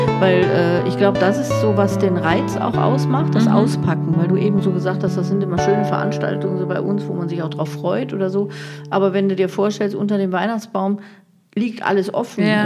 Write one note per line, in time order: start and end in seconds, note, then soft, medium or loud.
0.00 0.38 C#3 loud
0.07 0.38 A3 medium
0.07 0.39 E4 medium
0.07 0.40 A4 loud
0.42 1.48 B2 loud
0.42 1.11 G4 loud
0.78 1.14 B3 medium
1.15 1.48 B3 medium
1.15 1.48 D4 medium
1.15 1.50 D5 loud
1.50 2.70 A2 medium
1.50 2.27 C#5 loud
1.91 2.29 G3 medium
2.30 2.69 G3 medium
2.30 2.69 A3 medium
2.30 2.51 E4 medium
2.52 2.73 G4 medium
2.73 5.53 D3 medium
2.73 4.07 F#4 medium
3.19 4.12 F#3 medium
3.65 4.57 A3 medium
4.13 5.06 F#3 medium
4.58 5.57 A3 soft
5.07 5.56 F#3 medium
5.57 10.23 D3 medium
5.57 10.24 F#4 medium
5.57 10.24 A4 medium
5.57 10.24 D5 medium
5.57 10.24 F#5 medium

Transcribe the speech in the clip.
Weil äh, ich glaube, das ist so, was den Reiz auch ausmacht, das Auspacken. Weil du eben so gesagt hast, das sind immer schöne Veranstaltungen so bei uns, wo man sich auch drauf freut oder so. Aber wenn du dir vorstellst, unter dem Weihnachtsbaum liegt alles offen Ja.